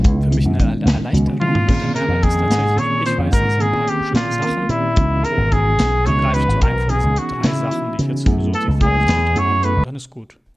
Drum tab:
CC |------------|x-----------|------------|------------|
HH |x-x-x-x-x---|--x-x-x-x-x-|x-x-x-x-x-x-|x-x-x-x-x-x-|
SD |------o-----|------o-----|------o-----|------o-----|
T1 |----------o-|------------|------------|------------|
FT |-----------o|------------|------------|------------|
BD |o---o-------|o---o-------|o-----------|o---o-------|

CC |------------|------------|
HH |x-x-x-x-x-x-|x-x-x-x-x-x-|
SD |------o-----|------o-----|
T1 |------------|------------|
FT |------------|------------|
BD |o-----------|o---o-------|